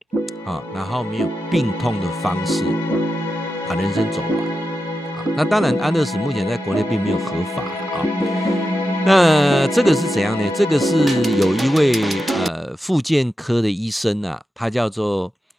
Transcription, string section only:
0.14 E3 C#4 A4 B4
2.92 G#4
5.70 F#3 E4 G#4 B4
11.25 E3 C#4 A4

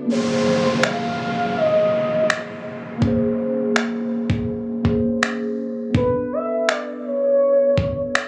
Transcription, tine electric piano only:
Already playing: B3 D4 A4 B4
0.05 A#3 C#4
0.12 G#4 C5
2.98 A#3 C#4
3.04 G#4 C5
4.83 A#3 C#4 G#4
4.88 C5
5.91 B3 D4
5.97 A4 B4

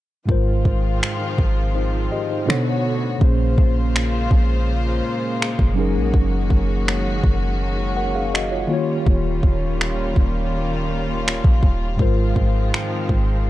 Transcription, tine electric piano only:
0.26 G#2 G#3 F4
0.30 A#4 C5
1.75 D#4 C5
2.12 G4 D#5
2.30 D#4 C5
2.47 B2 B3 D4 A4 C#5
3.18 A#2 A#3 C#4
3.22 G#4 C5
5.75 F#3 C#4 D#4
5.79 G#4 A#4
7.97 A#4 F#5
8.15 G#4 F5
8.34 F#4 D#5
8.52 F4 C#5
8.67 D#3 A#3 F4
8.72 F#4 C#5
8.78 G4
11.96 G#2 G#3 F4
12.00 A#4 C5

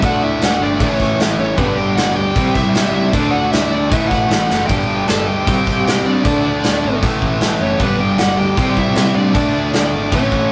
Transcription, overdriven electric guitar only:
0.02 D3 A3 D4
0.79 A2 E3 A3
1.57 G2 D3 G3
2.35 C3 G3 C4
3.13 D3 A3 D4
3.90 A2 E3 A3
4.69 G2 D3 G3
5.46 C3 G3 C4
6.24 D3 A3 D4
7.02 A2 E3 A3
7.79 G2 D3 G3
8.56 C3 G3 C4
9.33 D3 A3 D4
10.12 A2 E3 A3

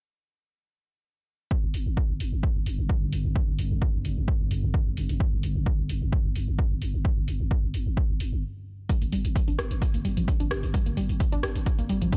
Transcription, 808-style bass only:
1.63 G1
1.74 G1
1.86 G1
2.09 G1
2.20 G1
2.32 G1
2.55 G1
2.66 G1
2.79 G1
3.02 G1
3.12 G1
3.25 G1
3.48 G1
3.59 G1
3.71 G1
3.94 G1
4.05 G1
4.17 G1
4.40 G1
4.51 G1
4.63 G1
4.86 G1
4.97 G1
5.09 G1
5.32 G1
5.43 G1
5.55 G1
5.79 G1
5.89 G1
6.02 G1
6.25 G1
6.36 G1
6.48 G1
6.71 G1
6.82 G1
6.94 G1
7.17 G1
7.28 G1
7.40 G1
7.63 G1
7.74 G1
7.86 G1
8.09 G1
8.20 G1
8.32 G1
9.02 G1
9.13 G1
9.25 G1
9.48 G1
9.59 G1
9.71 G1
9.94 G1
10.05 G1
10.17 G1
10.40 G1
10.51 G1
10.63 G1
10.86 G1
10.97 G1
11.09 G1
11.32 G1
11.43 G1
11.55 G1
11.79 G1
11.89 G1
12.02 G1

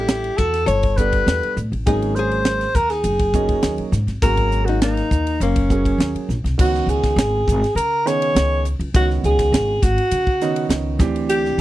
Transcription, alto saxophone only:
Already playing: G4
0.37 A4
0.67 C#5
0.97 B4
1.87 G#4
2.16 C5
2.76 A#4
2.90 G#4
4.23 A#4
4.65 F#4
4.82 D#4
5.41 C#4
6.60 F#4
6.89 G#4
7.76 A#4
8.07 C#5
8.96 F#4
9.25 G#4
9.83 F#4
11.30 G4

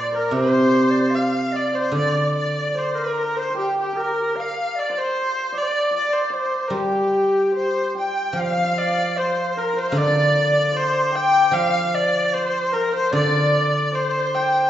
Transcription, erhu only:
Already playing: D5
0.15 A#4
0.37 C5
1.15 F5
1.56 D5
1.75 C5
1.97 D5
2.37 D5
2.79 C5
2.98 A#4
3.39 C5
3.58 G4
3.79 G4
4.00 A#4
4.40 F5
4.79 D5
4.99 C5
5.58 D5
5.96 D5
6.13 C5
6.35 C5
6.68 A#4
6.76 G4
7.56 C5
7.99 G5
8.39 F5
8.78 D5
9.18 C5
9.58 A#4
9.79 C5
9.89 F5
9.98 D5
10.76 C5
11.15 G5
11.53 F5
11.94 D5
12.34 C5
12.74 A#4
12.94 C5
13.15 D5
13.95 C5
14.35 G5

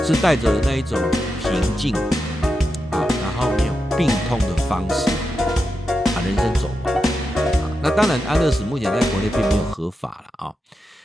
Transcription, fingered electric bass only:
0.14 C2
0.46 C#2
0.63 D#2
1.13 F#1
1.44 G1
1.62 G#1
2.11 D#2
2.61 D#2
3.09 B1
3.41 C2
3.59 C#2
4.08 G#1
4.58 C#2
5.08 E1
5.40 F1
5.57 F#1
6.07 G#1
6.38 A#1
6.55 C2
7.05 C#2
7.36 D2
7.54 D#2
8.03 A#1
8.52 C#2
9.03 F#1
9.35 G1
9.51 G#1

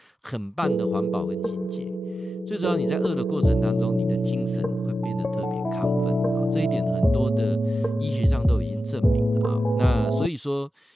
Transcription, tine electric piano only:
0.63 F#3 E4 G#4 A4 B4
2.63 F#3 E4 G#4 A4 B4
3.43 B2 F#3 D4 E4 A4 C#5
5.03 A5
5.43 F#5
5.82 B2 F#3 D4 E4 A4 D5 E5
6.24 D5
6.64 E5
7.02 A2 A3 B3 G#4 C#5
9.02 A2 A3 B3 G#4 B4
9.43 B5
9.65 B4 G#5
10.05 G#4 E5
10.23 C#3

